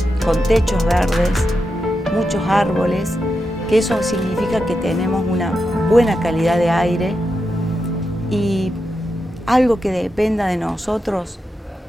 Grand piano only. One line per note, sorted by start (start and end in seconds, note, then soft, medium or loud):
0.00 0.18 G#4 medium
0.22 0.65 C5 loud
0.68 0.89 B4 medium
0.91 1.34 B4 medium
1.37 1.81 A4 medium
1.83 2.05 A4 medium
2.06 2.50 D5 loud
2.52 2.74 C5 medium
2.76 3.19 C5 medium
3.21 3.87 A4 medium
3.91 4.34 C5 loud
4.37 4.59 B4 medium
4.60 5.04 B4 medium
5.07 5.50 A4 medium
5.52 5.74 A4 medium
5.76 7.10 A4 medium